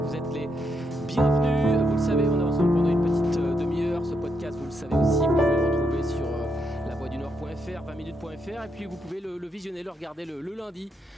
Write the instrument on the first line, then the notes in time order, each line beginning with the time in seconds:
grand piano
Already playing: F2 C3 E3 A3
1.17 D2
1.64 A2
2.11 D3
2.59 F3
4.91 D2
5.01 A2
5.11 A3
5.20 E4
5.29 F4
5.39 D5